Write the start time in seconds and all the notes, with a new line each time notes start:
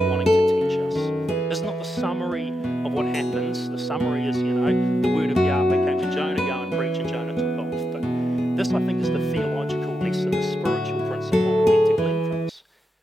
Already playing: F#2 F#3 D#4 B4
0.26 A4
0.61 C#3
0.95 D#3
1.28 E3 G#4
1.63 E4
1.97 B3
2.31 E4
2.64 B2
2.96 F#4
3.14 G#4
3.33 B3
4.00 B2 B3
4.34 F#4
4.67 F#3
5.04 G#4
5.35 F#2 F#4
5.70 E4
6.02 F#3 D4
6.38 B4
6.72 E3 C#4
7.04 G#4
7.37 B3
7.72 G#4
8.03 B2
8.38 G#4
8.70 F#3
9.03 E3
9.36 D3 A3
9.69 F#4
10.01 F#3
10.32 G#4
10.65 A2 F#4
10.99 E4
11.32 F#3 A4
11.67 G#4
11.98 E3 E4
12.32 E4